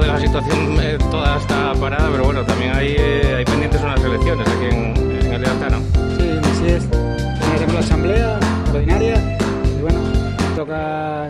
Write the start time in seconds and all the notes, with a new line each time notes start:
0.01 F1 A3 C4 F4 G4 A4 A5, kick, closed hi-hat, tambourine
0.15 snare
0.26 A1, kick, closed hi-hat, tambourine
0.49 F2 A3 C4 F4 G4, snare, clap, closed hi-hat, tambourine
0.76 C2, kick, closed hi-hat, tambourine
0.98 E1 G3 C4 E4 G4 C5 C6, kick, closed hi-hat
1.25 G1, kick, closed hi-hat, tambourine
1.49 G3 C4 E4 G4, snare, clap, closed hi-hat, tambourine
1.74 G1, kick, closed hi-hat, tambourine
1.98 F1 A3 C4 F4 G4 E5 E6, kick, closed hi-hat, tambourine
2.13 snare
2.24 G1, kick, closed hi-hat, tambourine
2.47 F2 A3 C4 F4 G4, snare, clap, closed hi-hat, tambourine
2.73 C2, kick, closed hi-hat, tambourine
2.86 snare
2.97 A#1 A#3 D4 F4 A#4 D5 D6, kick, closed hi-hat
3.23 C2, kick, closed hi-hat, tambourine
3.47 F1 A#3 D4 F4 A#4 D5, snare, clap, closed hi-hat, tambourine
3.57 E4 E5
3.63 F4 F5
3.70 G1 G4 G5, kick, closed hi-hat, tambourine
3.81 A4 A5
3.89 A#4 A#5
3.96 F1 A3 C4 F4 G4 C5 C6, kick, closed hi-hat, tambourine
4.21 A1, kick, closed hi-hat, tambourine
4.44 F2 A3 C4 F4 G4, snare, clap, closed hi-hat, tambourine
4.71 C2, kick, closed hi-hat, tambourine
4.95 E1 G3 C4 E4 G4 E5 E6, kick, closed hi-hat, tambourine
5.21 G1, kick, closed hi-hat, tambourine
5.45 G3 C4 E4 G4, snare, clap, closed hi-hat, tambourine
5.70 G1, kick, snare, open hi-hat, tambourine
5.94 F1 A3 C4 F4 G4 F5 F6, kick, closed hi-hat, tambourine
6.08 snare
6.19 kick, closed hi-hat, tambourine
6.32 F1
6.42 F2 A3 C4 F4 G4, snare, clap, closed hi-hat, tambourine
6.68 C2, kick, closed hi-hat, tambourine
6.91 A#1 A#3 D4 F4 A#4 G5 G6, kick, closed hi-hat, tambourine
7.18 C2, closed hi-hat, tambourine
7.40 F1 A#3 D4 F4 A#4, snare, clap, tambourine
7.56 snare
7.67 G1, snare, tambourine
7.80 snare
7.90 F1 A3 C4 F4 G4 F5 F6, kick, closed hi-hat, tambourine
8.16 A1, kick, closed hi-hat, tambourine
8.39 F2 A3 C4 F4 A4, snare, clap, closed hi-hat, tambourine
8.65 C2, kick, closed hi-hat, tambourine
8.90 E1 G3 C4 E4 G4 E5 E6, kick, closed hi-hat
9.15 G1, kick, closed hi-hat, tambourine
9.39 G3 C4 E4 G4, snare, clap, closed hi-hat, tambourine
9.64 G1, kick, snare, closed hi-hat, tambourine
9.89 F1 A3 C4 F4 G4 F5 F6, kick, closed hi-hat, tambourine
10.03 snare
10.14 G1, kick, closed hi-hat, tambourine
10.38 F2 A3 C4 F4 G4, snare, clap, closed hi-hat, tambourine